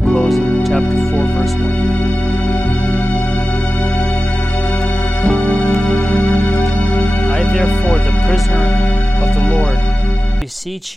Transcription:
0.01 E1 G3 B3 D4 F#5
0.07 F#4
2.65 E1
5.23 E1 G3 A3
5.27 D4 G4
7.86 E1

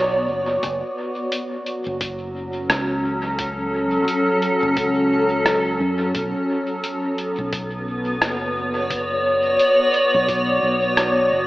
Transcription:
Already playing: B1 B3 F#4 C#5 D5
0.28 F#1
0.63 F#1 F#3, kick, closed hi-hat
1.03 C#4
1.32 closed hi-hat
1.66 closed hi-hat
1.76 A4
1.86 F#1
2.01 kick, closed hi-hat
2.70 C#2, cross-stick, closed hi-hat
3.39 kick, closed hi-hat
4.08 closed hi-hat
4.42 closed hi-hat
4.63 F#1
4.77 C#2, kick, closed hi-hat
5.46 cross-stick, closed hi-hat
5.80 F#2
6.15 B1 B3, kick, closed hi-hat
6.72 F#4
6.84 closed hi-hat
7.00 C#5
7.18 closed hi-hat
7.39 B1
7.53 kick, closed hi-hat
7.88 D5
8.21 F#1, cross-stick, closed hi-hat
8.90 kick, closed hi-hat
9.59 closed hi-hat
9.94 closed hi-hat
10.14 B1
10.28 kick, closed hi-hat
10.63 B1
10.97 cross-stick, closed hi-hat
11.31 F#1

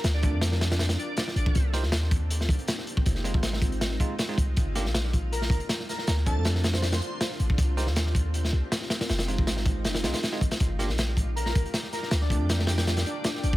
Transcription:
Already playing: D4 F4
0.04 D2 C4 A4, snare, closed hi-hat
0.14 D4, snare
0.23 F3 A3 C4 D4, kick, closed hi-hat
0.33 F2
0.41 snare, closed hi-hat
0.52 snare
0.61 snare, closed hi-hat
0.71 snare, closed hi-hat
0.79 snare, closed hi-hat
0.89 snare, closed hi-hat
0.98 D4, closed hi-hat
1.17 snare, closed hi-hat
1.28 snare
1.36 A1 D4, closed hi-hat
1.46 kick
1.55 C2 A#3 C4 D#4 G4, kick, closed hi-hat
1.73 D#4 G4 A#4 C5, snare, closed hi-hat
1.83 D#2, snare
1.92 snare, closed hi-hat
2.03 snare
2.11 kick, closed hi-hat
2.30 closed hi-hat
2.41 snare
2.49 C2, kick, closed hi-hat
2.59 closed hi-hat
2.68 snare, closed hi-hat
2.78 snare
2.87 closed hi-hat
2.97 kick
3.06 F1 G#3 F4, kick, closed hi-hat
3.15 snare
3.24 G#3 C4 D#4 F4, snare, closed hi-hat
3.34 G#1, kick
3.43 snare, closed hi-hat
3.53 snare
3.62 kick, closed hi-hat
3.72 closed hi-hat
3.81 snare, closed hi-hat
3.91 snare
4.00 G#3 C4 D#4 F4, kick, closed hi-hat
4.19 snare, closed hi-hat
4.29 G#3 C4 D#4 F4, snare
4.38 C2, kick, closed hi-hat
4.56 G1 G3 A#3 D4, kick, closed hi-hat
4.75 A#3 D4 F4 G4, snare, closed hi-hat
4.85 A#1, snare
4.94 snare, closed hi-hat
5.05 snare
5.13 kick, closed hi-hat
5.32 A#4, closed hi-hat
5.42 snare
5.50 G1, kick, closed hi-hat
5.60 closed hi-hat
5.69 snare, closed hi-hat
5.80 snare
5.89 A#4, snare, closed hi-hat
5.98 A#4, snare
6.07 D2 A3 C4 F4, snare, closed hi-hat
6.17 snare
6.26 F3 A3 C4 D4 A4, kick, closed hi-hat
6.37 F2
6.45 snare, closed hi-hat
6.55 snare
6.64 snare, closed hi-hat
6.74 C5, snare, closed hi-hat
6.82 snare, closed hi-hat
6.92 snare, closed hi-hat
7.02 closed hi-hat
7.21 snare, closed hi-hat
7.31 snare
7.40 A1, closed hi-hat
7.50 kick
7.58 C2 A#3 D#4 G4, kick, closed hi-hat
7.77 D#4 G4 A#4 C5, snare, closed hi-hat
7.87 D#2, snare
7.96 snare, closed hi-hat
8.06 snare
8.15 kick, closed hi-hat
8.34 closed hi-hat
8.45 snare
8.53 C2
8.72 snare, closed hi-hat
8.82 snare
8.90 snare, closed hi-hat
9.01 snare, closed hi-hat
9.09 F1 G#3 F4, snare, closed hi-hat
9.19 snare, closed hi-hat
9.28 G#3 C4 D#4 F4, snare, closed hi-hat
9.38 G#1, kick
9.47 snare, closed hi-hat
9.57 snare
9.66 kick, closed hi-hat
9.85 F1, snare, closed hi-hat
9.95 snare, closed hi-hat
10.04 C2 G#3 C4 D#4 F4, snare, closed hi-hat
10.14 snare, closed hi-hat
10.23 snare, closed hi-hat
10.32 G#3 C4 D#4 F4, snare
10.41 A#1, kick, closed hi-hat
10.51 snare, closed hi-hat
10.60 G1 G3 A#3 D4 G4 G5, kick, closed hi-hat
10.79 A#3 D4 F4 G4, snare, closed hi-hat
10.89 A#1, snare
10.98 snare, closed hi-hat
11.08 snare
11.17 kick, closed hi-hat
11.36 A#4, closed hi-hat
11.46 snare
11.55 G1, kick, closed hi-hat
11.66 closed hi-hat
11.74 snare, closed hi-hat
11.83 snare
11.93 A#4, snare, closed hi-hat
12.03 A#4, snare
12.11 D2 A3 C4 F4, snare, closed hi-hat
12.22 D4, snare
12.30 F3 A3 C4 D4, kick, closed hi-hat
12.40 F2
12.49 snare, closed hi-hat
12.59 snare
12.67 snare, closed hi-hat
12.78 snare, closed hi-hat
12.87 snare, closed hi-hat
12.97 snare, closed hi-hat
13.06 D4, closed hi-hat
13.24 snare, closed hi-hat
13.35 snare
13.43 A1 D4, closed hi-hat

